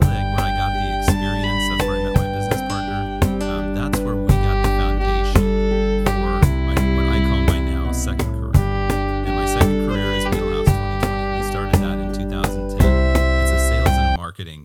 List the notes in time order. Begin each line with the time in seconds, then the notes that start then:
Already playing: G3 G4
0.02 G1 G2 G5, cajon bass
0.38 D4, cajon slap
0.55 cajon slap
0.73 G4, cajon slap
1.08 G3 D4 A5, cajon bass, cajon slap
1.43 G4 B5
1.80 B4 A5, cajon slap
2.14 G1 G2 G5, cajon bass
2.51 C4, cajon slap
2.69 D4
2.87 G4
3.05 cajon slap
3.22 G3 C4, cajon bass, cajon slap
3.40 D4
3.58 G4, cajon slap
3.93 B4, cajon slap
4.29 G1 G2 G4, cajon bass
4.64 D4, cajon slap
4.82 cajon slap
4.99 D4 G4, cajon slap
5.35 G3 D4 A4, cajon bass, cajon slap
5.71 G4
6.06 D4 G4, cajon slap
6.41 C2 C3 E4, cajon bass
6.77 G3, cajon slap
6.95 cajon slap
7.13 G3, cajon slap
7.48 C3, cajon bass, cajon slap
7.84 B2
8.19 A2, cajon slap
8.54 G1 G2 G4, cajon bass
8.90 D4, cajon slap
9.08 cajon slap
9.25 D4 G4, cajon slap
9.60 G3 D4 A4, cajon bass, cajon slap
9.90 C5
9.95 G4 B4
10.25 G4
10.31 G4 A4, cajon slap
10.66 G1 G2 G4, cajon bass
11.03 D4, cajon slap
11.21 cajon slap
11.40 D4
11.73 G3 D4, cajon bass, cajon slap
11.91 cajon slap
12.09 G4, cajon slap
12.44 B4, cajon slap
12.79 C2 C3 G3 E4 G4 E5, cajon bass, cajon slap
12.84 C5
13.15 C5, cajon slap
13.52 G4
13.86 G3 G5, cajon bass, cajon slap